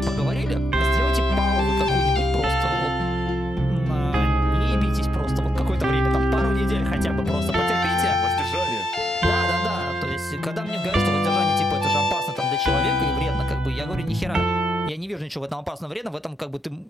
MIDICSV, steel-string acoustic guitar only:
0, 0, Header, 1, 3, 480
1, 0, Start_track
1, 0, Key_signature, 0, "major"
1, 0, Tempo, 567644
1, 622, Time_signature, 3, 2, 24, 8
1, 12590, End_track
2, 0, Start_track
2, 0, Title_t, "Steel-string acoustic guitar"
2, 0, Program_c, 0, 25
2, 0, Note_on_c, 0, 48, 67
2, 0, Note_on_c, 0, 55, 60
2, 0, Note_on_c, 0, 67, 61
2, 19, Note_on_c, 0, 64, 44
2, 131, Note_off_c, 0, 48, 0
2, 141, Note_on_c, 0, 48, 56
2, 388, Note_on_c, 0, 62, 53
2, 593, Note_off_c, 0, 55, 0
2, 596, Note_off_c, 0, 62, 0
2, 603, Note_off_c, 0, 48, 0
2, 613, Note_off_c, 0, 67, 0
2, 613, Note_on_c, 0, 48, 63
2, 619, Note_off_c, 0, 64, 0
2, 623, Note_on_c, 0, 67, 59
2, 850, Note_off_c, 0, 67, 0
2, 860, Note_on_c, 0, 67, 59
2, 1098, Note_on_c, 0, 55, 64
2, 1106, Note_on_c, 0, 60, 56
2, 1324, Note_off_c, 0, 67, 0
2, 1334, Note_on_c, 0, 67, 61
2, 1575, Note_off_c, 0, 48, 0
2, 1582, Note_on_c, 0, 43, 57
2, 1824, Note_off_c, 0, 60, 0
2, 1827, Note_on_c, 0, 60, 57
2, 2028, Note_off_c, 0, 55, 0
2, 2055, Note_off_c, 0, 67, 0
2, 2058, Note_on_c, 0, 48, 68
2, 2059, Note_off_c, 0, 43, 0
2, 2065, Note_on_c, 0, 69, 62
2, 2303, Note_on_c, 0, 65, 55
2, 2532, Note_on_c, 0, 53, 66
2, 2537, Note_off_c, 0, 48, 0
2, 2539, Note_off_c, 0, 60, 0
2, 2542, Note_on_c, 0, 60, 56
2, 2770, Note_off_c, 0, 65, 0
2, 2780, Note_on_c, 0, 65, 55
2, 3018, Note_on_c, 0, 48, 58
2, 3262, Note_off_c, 0, 60, 0
2, 3265, Note_on_c, 0, 60, 56
2, 3468, Note_off_c, 0, 65, 0
2, 3470, Note_off_c, 0, 69, 0
2, 3489, Note_off_c, 0, 48, 0
2, 3492, Note_off_c, 0, 53, 0
2, 3492, Note_on_c, 0, 48, 68
2, 3500, Note_on_c, 0, 56, 55
2, 3503, Note_off_c, 0, 60, 0
2, 3507, Note_on_c, 0, 60, 58
2, 3511, Note_on_c, 0, 63, 57
2, 3517, Note_on_c, 0, 68, 67
2, 3728, Note_off_c, 0, 63, 0
2, 3738, Note_on_c, 0, 63, 53
2, 3969, Note_off_c, 0, 56, 0
2, 3979, Note_on_c, 0, 56, 62
2, 3983, Note_off_c, 0, 60, 0
2, 3986, Note_on_c, 0, 60, 60
2, 4216, Note_off_c, 0, 63, 0
2, 4228, Note_on_c, 0, 63, 53
2, 4449, Note_off_c, 0, 48, 0
2, 4459, Note_on_c, 0, 48, 58
2, 4692, Note_off_c, 0, 60, 0
2, 4696, Note_on_c, 0, 60, 58
2, 4908, Note_off_c, 0, 56, 0
2, 4912, Note_off_c, 0, 63, 0
2, 4916, Note_off_c, 0, 68, 0
2, 4924, Note_off_c, 0, 48, 0
2, 4934, Note_on_c, 0, 48, 71
2, 4938, Note_on_c, 0, 67, 63
2, 5177, Note_on_c, 0, 64, 50
2, 5416, Note_on_c, 0, 55, 62
2, 5418, Note_off_c, 0, 60, 0
2, 5421, Note_on_c, 0, 60, 57
2, 5644, Note_off_c, 0, 64, 0
2, 5655, Note_on_c, 0, 64, 51
2, 5894, Note_off_c, 0, 48, 0
2, 5895, Note_on_c, 0, 43, 60
2, 6127, Note_off_c, 0, 60, 0
2, 6137, Note_on_c, 0, 60, 54
2, 6346, Note_off_c, 0, 64, 0
2, 6347, Note_off_c, 0, 55, 0
2, 6347, Note_off_c, 0, 60, 0
2, 6374, Note_on_c, 0, 53, 62
2, 6375, Note_off_c, 0, 43, 0
2, 6376, Note_off_c, 0, 67, 0
2, 6381, Note_on_c, 0, 65, 58
2, 6384, Note_on_c, 0, 69, 63
2, 6854, Note_off_c, 0, 53, 0
2, 7580, Note_off_c, 0, 69, 0
2, 7588, Note_on_c, 0, 69, 70
2, 7793, Note_off_c, 0, 69, 0
2, 7808, Note_on_c, 0, 53, 69
2, 7812, Note_off_c, 0, 65, 0
2, 7815, Note_on_c, 0, 65, 60
2, 7819, Note_on_c, 0, 69, 66
2, 8290, Note_off_c, 0, 53, 0
2, 8775, Note_on_c, 0, 52, 61
2, 9015, Note_on_c, 0, 53, 63
2, 9016, Note_off_c, 0, 52, 0
2, 9228, Note_off_c, 0, 65, 0
2, 9230, Note_off_c, 0, 69, 0
2, 9250, Note_on_c, 0, 43, 66
2, 9256, Note_off_c, 0, 53, 0
2, 9257, Note_on_c, 0, 59, 58
2, 9262, Note_on_c, 0, 65, 58
2, 9269, Note_on_c, 0, 71, 66
2, 9725, Note_off_c, 0, 43, 0
2, 10459, Note_off_c, 0, 71, 0
2, 10469, Note_on_c, 0, 71, 72
2, 10670, Note_off_c, 0, 59, 0
2, 10671, Note_off_c, 0, 65, 0
2, 10675, Note_off_c, 0, 71, 0
2, 10707, Note_on_c, 0, 48, 72
2, 10710, Note_on_c, 0, 59, 59
2, 10715, Note_on_c, 0, 64, 57
2, 10724, Note_on_c, 0, 71, 66
2, 11175, Note_off_c, 0, 48, 0
2, 11657, Note_on_c, 0, 50, 61
2, 11898, Note_off_c, 0, 50, 0
2, 11903, Note_on_c, 0, 52, 59
2, 12116, Note_off_c, 0, 59, 0
2, 12119, Note_off_c, 0, 64, 0
2, 12123, Note_off_c, 0, 71, 0
2, 12135, Note_on_c, 0, 53, 72
2, 12141, Note_off_c, 0, 52, 0
2, 12146, Note_on_c, 0, 64, 59
2, 12151, Note_on_c, 0, 69, 64
2, 12590, Note_off_c, 0, 53, 0
2, 12590, Note_off_c, 0, 64, 0
2, 12590, Note_off_c, 0, 69, 0
2, 12590, End_track
3, 0, Start_track
3, 0, Title_t, "Muted steel-string acoustic guitar strokes"
3, 6850, Note_on_c, 9, 29, 68
3, 6934, Note_off_c, 9, 29, 0
3, 7337, Note_on_c, 9, 29, 68
3, 7421, Note_off_c, 9, 29, 0
3, 8293, Note_on_c, 9, 29, 68
3, 8377, Note_off_c, 9, 29, 0
3, 9734, Note_on_c, 9, 29, 68
3, 9819, Note_off_c, 9, 29, 0
3, 10221, Note_on_c, 9, 29, 60
3, 10306, Note_off_c, 9, 29, 0
3, 11183, Note_on_c, 9, 29, 72
3, 11268, Note_off_c, 9, 29, 0
3, 12590, End_track
0, 0, End_of_file